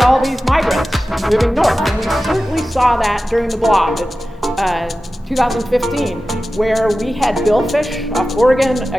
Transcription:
Already playing: C2
0.00 kick, snare, clap, closed hi-hat, shaker
0.15 D4 D#4 D5
0.24 open hi-hat, shaker
0.38 closed hi-hat
0.47 kick, closed hi-hat, shaker
0.61 C2, snare, clap
0.71 D4 D#4 C5, open hi-hat
0.85 closed hi-hat
0.93 kick, snare, clap, closed hi-hat, shaker
1.08 C2, closed hi-hat
1.17 open hi-hat, shaker
1.31 C2, snare, closed hi-hat
1.40 kick, closed hi-hat, shaker
1.55 snare
1.64 D#2, open hi-hat, shaker
1.78 C2 D4 D#4 A#4, closed hi-hat
1.87 kick, snare, clap, closed hi-hat, shaker
2.01 snare, shaker
2.10 D4 D#4 D5, open hi-hat
2.24 C2 D4 D#4 C5, closed hi-hat
2.34 G3 D4 F4 A#4, sub drop, shaker
2.57 G2 A#3 F4 A4, shaker
2.71 shaker
2.81 shaker
3.04 shaker
3.18 shaker
3.27 shaker
3.50 shaker
3.64 G2 A#3 F4 A#4, shaker
3.74 shaker
3.87 G2 A#3 F4 A#4
3.97 shaker
4.11 shaker
4.20 shaker
4.43 G2 A#3 F4 A4, shaker
4.57 shaker
4.67 shaker
4.90 shaker
5.04 shaker
5.13 shaker
5.36 shaker
5.50 G2 A#3 F4 G4, shaker
5.60 shaker
5.82 G2 A#3 F4 A#4, shaker
5.97 G2 A#3 F4 A4, shaker
6.06 shaker
6.29 G2 A#3 F4 A4, shaker
6.43 shaker
6.53 shaker
6.76 shaker
6.90 shaker
6.99 shaker
7.22 shaker
7.36 G2 A#3 F4 A#4, shaker
7.46 shaker
7.59 G2 A#3 F4 A#4
7.69 shaker
7.83 shaker
7.92 shaker
8.15 G2 A#3 F4 A4, shaker
8.30 shaker
8.39 shaker
8.62 shaker
8.76 shaker
8.85 shaker

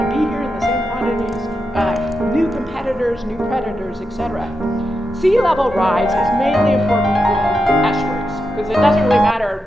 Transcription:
Already playing: D2 G#3 A#3 A#4 G5
0.62 F5
1.01 G#3 A#3 A#4
1.75 D#2 D#5
2.20 G#3 A#3 A#4
3.39 G#3 A#3 A#4
4.19 D#2
4.60 G3 A#3 A#4
5.36 C5
5.71 C#5
5.76 G3 A#3 A#4
5.85 D#5
5.96 F5
6.05 G5
6.12 G#5
6.17 A#5
6.26 G#5
6.34 G5
6.43 F5
6.54 G#1 G#2 D#5
6.89 F5
7.04 G5
7.15 G#5
7.25 A#5
7.35 G#5
7.44 F5
7.55 G5
7.66 D#3 C4 G#4 F5
8.74 G#1 G#2 D#5
9.11 G#5

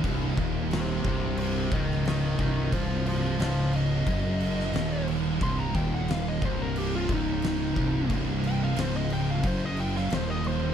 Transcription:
0.04 C1 C2, kick, crash
0.37 D#1 D#2, kick, crash
0.71 G4 C5, snare, crash
1.04 C1 C2 G4 C5, kick, crash
1.37 G4 C5, crash
1.71 C#1 C#2 A#4 D#5, kick, crash
1.91 snare
2.05 A#4 D#5, snare, crash
2.39 C1 C2 A#4 D#5, kick, crash
2.72 C1 C2 C5 F5, kick, crash
3.06 C5 F5, crash
3.39 C#1 C#2 C5 F5, snare, crash
3.73 D#5, crash
4.07 F#1 F#2, kick, crash
4.40 crash
4.59 snare
4.73 D#1 D#2, snare, crash
5.08 crash
5.41 C1 C2 C6, kick, crash
5.60 A#5
5.75 D#1 D#2 G5, kick, crash
5.94 F#5
6.08 F5, snare, crash
6.28 D#5
6.42 C1 C2 C5, kick, crash
6.62 A#4
6.76 G4, crash
6.95 F4
7.09 C#1 C#2, kick, crash
7.13 D#4
7.42 snare, crash
7.47 D#4
7.76 C1 C2, kick, crash
8.10 C1 C2, kick, crash
8.44 G5, crash
8.64 F5
8.76 C#1 C#2 C5, snare, crash
8.97 D#5
9.10 G5, crash
9.31 F5
9.43 F#1 F#2 C5, kick, crash
9.65 D#5
9.77 G5, crash
9.96 F5, snare
10.10 D#1 D#2 C5, snare, crash
10.30 D#5
10.44 C5, crash

